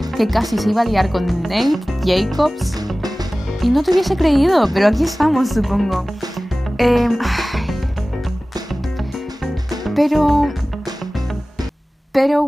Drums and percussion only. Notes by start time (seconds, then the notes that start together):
0.01 snare
0.15 closed hi-hat
0.29 kick, snare
0.42 snare, clap, closed hi-hat
0.72 open hi-hat
0.86 closed hi-hat
1.00 kick, closed hi-hat
1.29 kick, clap, closed hi-hat
1.45 closed hi-hat
1.58 snare, clap, closed hi-hat
1.88 kick, closed hi-hat
2.16 closed hi-hat
2.32 snare
2.46 closed hi-hat
2.61 kick, snare
2.73 snare, clap
3.04 snare
3.19 snare
3.32 kick, crash
3.60 kick, clap, closed hi-hat
3.77 closed hi-hat
3.89 snare, clap, closed hi-hat
4.19 kick, snare, closed hi-hat
4.48 closed hi-hat
4.64 snare
4.78 closed hi-hat
4.93 kick, snare
5.05 snare, clap, closed hi-hat
5.35 open hi-hat
5.49 closed hi-hat
5.64 kick, closed hi-hat
5.92 kick, clap, closed hi-hat
6.08 closed hi-hat
6.21 snare, clap, closed hi-hat
6.51 kick, closed hi-hat
6.80 closed hi-hat
6.96 snare
7.10 closed hi-hat
7.25 kick, snare
7.37 snare, clap, closed hi-hat
7.53 kick
7.68 open hi-hat
7.82 kick, closed hi-hat
7.96 kick, closed hi-hat
8.25 kick, clap, closed hi-hat
8.53 snare, clap, closed hi-hat
8.84 kick, closed hi-hat
9.12 closed hi-hat
9.28 snare
9.42 closed hi-hat
9.57 kick, snare
9.70 snare, clap, closed hi-hat
10.00 open hi-hat
10.15 closed hi-hat
10.28 kick, closed hi-hat
10.57 kick, clap, closed hi-hat
10.86 snare, clap, closed hi-hat
11.15 kick, snare, open hi-hat
11.59 kick, snare, crash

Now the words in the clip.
que casi se iba a liar con Nate Jacobs. Y no te hubiese creído, pero aquí estamos, supongo. Eh, pero... Pero